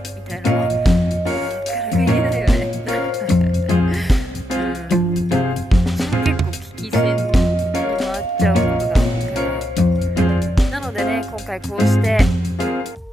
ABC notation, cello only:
X:1
M:4/4
L:1/16
Q:"Swing 16ths" 1/4=74
K:Bbm
V:1 name="Cello" clef=bass
z2 B,,2 F,,2 z3 F,, B,,2 B,,4 | F,,2 F,, z4 z F,2 C,2 F,,2 z2 | z2 B,,2 F,,2 z3 F,, B,,2 B,,4 | F,,2 F,, z6 z A,,2 F,,2 z2 |]